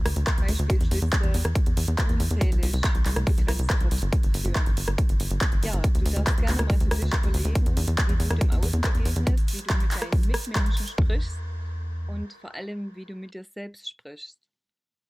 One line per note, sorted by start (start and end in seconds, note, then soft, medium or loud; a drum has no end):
0.05 0.15 D2 loud
0.05 cross-stick medium
0.05 open hi-hat loud
0.16 0.25 D2 loud
0.16 closed hi-hat medium
0.27 kick loud
0.27 cross-stick medium
0.27 clap loud
0.27 closed hi-hat loud
0.38 0.47 D2 medium
0.38 closed hi-hat medium
0.48 0.57 D2 loud
0.48 open hi-hat loud
0.59 0.68 D2 medium
0.59 closed hi-hat medium
0.70 kick loud
0.70 closed hi-hat medium
0.80 0.90 E2 medium
0.80 closed hi-hat medium
0.91 1.00 E2 loud
0.91 open hi-hat loud
1.02 1.11 E2 medium
1.02 closed hi-hat medium
1.13 kick loud
1.13 clap loud
1.13 closed hi-hat medium
1.23 1.32 E2 medium
1.23 closed hi-hat soft
1.34 1.43 E2 loud
1.34 open hi-hat loud
1.45 1.54 E2 medium
1.45 cross-stick medium
1.45 closed hi-hat medium
1.55 kick loud
1.55 closed hi-hat medium
1.66 1.75 E2 medium
1.66 closed hi-hat medium
1.77 1.86 E2 loud
1.77 open hi-hat loud
1.88 1.97 E2 medium
1.88 closed hi-hat medium
1.98 kick loud
1.98 clap loud
1.98 closed hi-hat medium
2.09 2.18 E2 medium
2.09 closed hi-hat medium
2.20 2.29 E2 loud
2.20 open hi-hat loud
2.31 2.40 E2 medium
2.31 closed hi-hat medium
2.41 kick loud
2.41 closed hi-hat medium
2.52 2.61 C2 medium
2.52 closed hi-hat medium
2.63 2.72 C2 loud
2.63 open hi-hat loud
2.73 2.82 C2 medium
2.73 closed hi-hat medium
2.84 kick loud
2.84 clap loud
2.84 closed hi-hat medium
2.95 3.04 C2 medium
2.95 closed hi-hat medium
3.05 3.15 C2 loud
3.05 clap soft
3.05 open hi-hat loud
3.16 3.25 C2 medium
3.16 cross-stick medium
3.16 closed hi-hat medium
3.27 kick loud
3.27 open hi-hat medium
3.38 3.47 C2 medium
3.38 closed hi-hat medium
3.48 3.57 C2 loud
3.48 cross-stick medium
3.48 open hi-hat loud
3.59 3.68 C2 medium
3.59 closed hi-hat medium
3.70 kick loud
3.70 cross-stick medium
3.70 clap loud
3.70 closed hi-hat medium
3.80 3.90 C2 medium
3.80 closed hi-hat medium
3.91 4.00 C2 loud
3.91 open hi-hat loud
4.02 4.11 G1 medium
4.02 closed hi-hat medium
4.13 kick loud
4.13 closed hi-hat medium
4.23 4.32 G1 medium
4.23 closed hi-hat medium
4.34 4.43 G1 loud
4.34 open hi-hat loud
4.45 4.54 G1 loud
4.45 closed hi-hat medium
4.55 kick loud
4.55 clap loud
4.55 closed hi-hat medium
4.66 4.75 G1 medium
4.66 closed hi-hat medium
4.77 4.86 G1 loud
4.77 open hi-hat loud
4.88 4.97 G1 medium
4.88 cross-stick medium
4.88 closed hi-hat medium
4.98 kick loud
4.98 closed hi-hat medium
5.09 5.18 G1 medium
5.09 closed hi-hat medium
5.20 5.29 G1 loud
5.20 open hi-hat loud
5.30 5.40 G1 medium
5.30 closed hi-hat medium
5.41 kick loud
5.41 clap loud
5.41 closed hi-hat medium
5.52 5.61 G1 medium
5.52 closed hi-hat medium
5.63 5.72 G1 loud
5.63 open hi-hat loud
5.73 5.82 G1 medium
5.73 closed hi-hat medium
5.84 kick loud
5.84 closed hi-hat medium
5.95 6.04 D2 medium
5.95 closed hi-hat medium
6.05 6.15 D2 loud
6.05 open hi-hat loud
6.16 6.25 D2 medium
6.16 closed hi-hat medium
6.27 kick loud
6.27 clap loud
6.27 closed hi-hat medium
6.38 6.47 D2 medium
6.38 closed hi-hat medium
6.48 6.57 D2 loud
6.48 clap soft
6.48 open hi-hat loud
6.59 6.68 D2 medium
6.59 cross-stick medium
6.59 closed hi-hat medium
6.70 kick loud
6.70 open hi-hat medium
6.80 6.90 D2 medium
6.80 closed hi-hat medium
6.91 7.00 D2 loud
6.91 cross-stick medium
6.91 open hi-hat loud
7.02 7.11 D2 medium
7.02 closed hi-hat medium
7.13 kick loud
7.13 cross-stick medium
7.13 clap loud
7.13 closed hi-hat medium
7.23 7.32 D2 medium
7.23 closed hi-hat medium
7.34 7.43 D2 loud
7.34 open hi-hat loud
7.45 7.54 D2 medium
7.45 closed hi-hat medium
7.55 kick loud
7.55 closed hi-hat loud
7.66 7.75 E2 medium
7.66 closed hi-hat medium
7.77 7.86 E2 loud
7.77 open hi-hat loud
7.87 7.97 E2 medium
7.87 closed hi-hat medium
7.98 kick loud
7.98 clap loud
7.98 closed hi-hat loud
8.09 8.18 E2 medium
8.09 closed hi-hat medium
8.20 8.29 E2 loud
8.20 open hi-hat loud
8.30 8.39 E2 medium
8.30 cross-stick medium
8.30 closed hi-hat medium
8.41 kick loud
8.41 closed hi-hat loud
8.52 8.61 E2 medium
8.52 closed hi-hat medium
8.62 8.72 E2 loud
8.62 open hi-hat loud
8.73 8.82 E2 loud
8.73 closed hi-hat medium
8.84 kick loud
8.84 clap loud
8.84 closed hi-hat loud
8.95 9.04 E2 medium
8.95 closed hi-hat medium
9.05 9.14 E2 loud
9.05 open hi-hat loud
9.16 9.25 E2 medium
9.16 closed hi-hat medium
9.27 kick loud
9.27 closed hi-hat loud
9.38 closed hi-hat medium
9.48 open hi-hat loud
9.59 closed hi-hat medium
9.70 kick loud
9.70 clap loud
9.70 closed hi-hat loud
9.80 closed hi-hat medium
9.91 clap soft
9.91 open hi-hat loud
10.02 cross-stick medium
10.02 closed hi-hat medium
10.12 kick loud
10.12 open hi-hat medium
10.23 closed hi-hat medium
10.34 cross-stick medium
10.34 open hi-hat loud
10.45 closed hi-hat medium
10.55 kick loud
10.55 cross-stick medium
10.55 clap loud
10.55 closed hi-hat loud
10.66 closed hi-hat medium
10.77 open hi-hat loud
10.88 closed hi-hat medium
10.98 12.23 E2 loud
10.98 kick loud